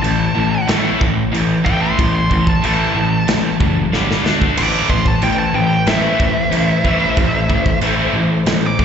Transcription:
0.01 A1 A2 E3 A5, china
0.35 A1 A2 E3
0.67 A1 A2 E3 A3, snare, china
1.01 A1 A2 E3, kick
1.33 A1 A2 E3, china
1.65 A1 A2 E3 A3 G5, kick
1.81 C6
1.99 A1 A2 E3, kick, china
2.16 C6
2.31 A1 A2 E3, kick
2.47 A5, kick
2.64 A1 A2 E3 A3 A5, china
2.95 A1 A2 E3
3.28 A1 A2 E3, snare, china
3.60 F#1 A2 E3, kick
3.93 G1 G2 D3 G3, snare
4.11 snare
4.24 D2 D3 A3 D4, snare
4.42 kick
4.57 A1 A2 E3 A3 E4 B4 C5 D6, china, crash
4.89 A1 A2 E3 C6, kick
5.06 A5, kick
5.22 A1 A2 E3 G5, china
5.39 A5
5.53 A1 A2 E3 G5
5.86 A1 A2 E3 A3 E5, snare, china
6.19 A1 A2 E3, kick
6.50 A1 A2 E3, china
6.84 A1 A2 E3 A3, kick
7.15 A1 A2 E3 A4, kick, china
7.49 A1 A2 E3, kick
7.66 kick
7.81 A1 A2 E3 A3, china
8.13 A1 A2 E3
8.46 A1 A2 E3, snare, china
8.67 D6
8.79 A1 A2 E3, kick

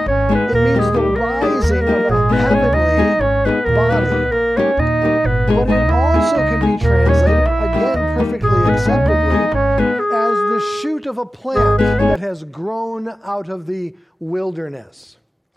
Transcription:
0.06 G#1 C#4 C#5, darbuka tek
0.21 darbuka tek
0.29 G#3 B3 D#4 G#4
0.33 B3 B4, darbuka tek
0.42 darbuka tek
0.52 D#2 A#3 A#4, darbuka dum
0.64 darbuka tek
0.75 G3 G#3 A#3 D#4 G4, darbuka tek
0.79 G#4
0.94 G3 A#3 D#4 G4, darbuka tek
0.99 G3
1.05 darbuka tek
1.15 A#1 A#3 A#4, darbuka tek
1.41 G3 G#3 A#3 D#4 G4 G#4, darbuka tek
1.54 darbuka tek
1.62 D#2 A#4, darbuka tek
1.66 A#3
1.71 B3 B4
1.78 A#3 A#4, darbuka tek
1.87 G3 A#3 D#4 G4
2.00 darbuka tek
2.09 G#1 G#3 G#4, darbuka dum
2.22 darbuka tek
2.29 G#3 B3 D#4 G#4 B4, darbuka tek
2.36 B3
2.49 G#3 B3 D#4 G#4
2.54 C#4 C#5
2.64 darbuka tek
2.72 D#2 D#4 D#5, darbuka tek
2.97 G#3 B3 D#4 G#4, darbuka tek
3.10 darbuka tek
3.19 G#1 C#4 C#5, darbuka tek
3.35 darbuka tek
3.45 G#3 B3 D#4 G#4 B4, darbuka tek
3.49 B3
3.58 darbuka tek
3.64 D#2 A#4
3.69 A#3, darbuka dum
3.80 darbuka tek
3.90 G3 A#3 B3 D#4 G4 B4, darbuka tek
4.03 darbuka tek
4.10 G3 A#3 D#4 G4, darbuka tek
4.22 darbuka tek
4.30 A#1 A#3 A#4, darbuka tek
4.45 darbuka tek
4.57 G3 A#3 C#4 D#4 G4 C#5, darbuka tek
4.69 darbuka tek
4.77 D#2 D#4 D#5, darbuka tek, darbuka dum
4.93 darbuka tek
5.02 G3 A#3 D#4 G4, darbuka tek
5.16 darbuka tek
5.24 G#1 B3 B4, darbuka dum
5.38 darbuka tek
5.48 G#3 B3 D#4 G#4, darbuka tek
5.67 G#3 B3 D#4 G#4 D#5, darbuka tek
5.88 D#2 E4 E5, darbuka tek
6.14 G#3 B3 D#4 G#4, darbuka tek
6.26 darbuka tek
6.35 C#2 D#4 D#5, darbuka tek
6.50 darbuka tek
6.61 G#3 B3 D#4 G#4, darbuka tek
6.71 darbuka tek
6.81 D#2 A#3 A#4, darbuka dum
6.94 darbuka tek
7.05 G3 A#3 C#4 D#4 G4 C#5, darbuka tek
7.26 G3 A#3 D#4 G4 D#5
7.37 darbuka tek
7.46 A#1 E4 E5, darbuka tek
7.73 G3 A#3 D#4 G4, darbuka tek
7.84 darbuka tek
7.94 D#2 D#5, darbuka tek
8.00 D#4
8.08 darbuka tek
8.18 G3 A#3 D#4 G4, darbuka tek
8.31 darbuka tek
8.41 G#1 G#4, darbuka dum
8.46 G#3
8.54 darbuka tek
8.64 G#3 B3 D#4 G#4, darbuka tek
8.69 B3 B4
8.85 G#3 B3 C#4 D#4 G#4 C#5, darbuka tek
8.96 darbuka tek
9.04 D#2 D#4 D#5, darbuka tek
9.30 G#3 B3 D#4 G#4, darbuka tek
9.42 darbuka tek
9.52 G#1 C#4 C#5, darbuka tek
9.65 darbuka tek
9.78 G#3 B3 D#4 G#4 B4, darbuka tek
9.88 darbuka tek
9.99 G#4
11.53 G#1 G#3 G#4
11.78 G#3 B3 D#4 G#4 B4
11.99 G#3 B3 C#4 D#4 G#4 C#5

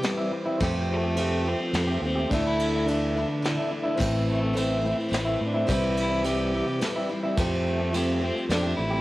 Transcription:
Already playing: E3 G3 C4 E4 G4
0.02 E3 G3 C4 E4 G4 C5, snare, ride
0.18 C4 E4
0.22 G3
0.32 muted clean electric guitar stroke
0.46 G3 C4 E4
0.58 F2 F3 A3 C4 F4 G4 A4 C5, kick, ride
0.62 G3 C4 G4
0.92 A3
1.03 A3 C4 G4
1.16 F3 A3 C4 F4 G4 A4 C5, ride
1.20 G4
1.44 F3 A3 C4 G4
1.48 C4
1.60 muted clean electric guitar stroke
1.71 F2 F3 A3 C4 F4 G4 A4 C5, snare, ride
1.87 A3 C4 G4
2.01 D#2 C4 G4, muted clean electric guitar stroke
2.07 A3
2.16 A3 C4 G4
2.29 D2 D3 E3 A3 D4 E4 A4 D5, kick, ride
2.34 E4
2.46 E4
2.60 ride
2.73 A3 D4 E4
2.86 D3 A3 D4 E4 A4 D5, ride
2.90 E4
3.15 D3 A3 D4 E4
3.29 muted clean electric guitar stroke
3.40 D3 A3 D4 E4 A4 D5, ride
3.45 D4 E4, snare
3.57 A3 D4 E4
3.71 muted clean electric guitar stroke
3.84 A3 D4 E4
3.96 A2 E3 A3 C4 E4 A4 C5
4.00 A1 E3 C4 E4, kick, tambourine, crash
4.16 tambourine
4.29 A3, tambourine
4.41 A3 C4 E4
4.54 A2 E3 A3 C4 E4 A4 C5, ride, tambourine
4.59 C4
4.81 E3 A3 C4 E4
4.86 C4 E4, tambourine
4.98 muted clean electric guitar stroke, tambourine
5.08 A1 E3 A3 C4 E4 A4 C5
5.13 snare, ride, tambourine
5.25 C4 E4
5.29 A3
5.41 A2, muted clean electric guitar stroke
5.46 D4
5.54 A3 C4 E4
5.66 C2 C3 E3 G3 C4 E4 G4 C5, kick, ride
5.70 E3 G3 C4 E4, tambourine
5.84 tambourine
5.97 E4, ride, tambourine
6.09 G3 C4 E4
6.22 C3 E3 G3 C4 E4 G4 C5, ride, tambourine
6.26 E4 G4
6.52 E3 G3 C4 E4, tambourine
6.68 muted clean electric guitar stroke, tambourine
6.79 E3 G3 C4 E4 G4 C5, snare, ride, tambourine
6.96 G3 C4 E4
7.09 G3 C4 E4, muted clean electric guitar stroke
7.23 G3 C4 E4
7.36 F2 F3 G3 A3 C4 F4 G4 A4, kick, ride, tambourine
7.40 C4 G4
7.53 tambourine
7.67 A3, tambourine
7.79 A3 C4 G4
7.92 F3 A3 C4 F4 G4 A4, ride, tambourine
7.97 G4
8.20 F3 A3 C4
8.24 G4
8.36 muted clean electric guitar stroke, tambourine
8.48 F2 F3 A3 C4 D4 F4 G4 A4, snare, ride, tambourine
8.63 A3 C4 G4
8.76 A1 E4, muted clean electric guitar stroke
8.90 A3 C4 G4

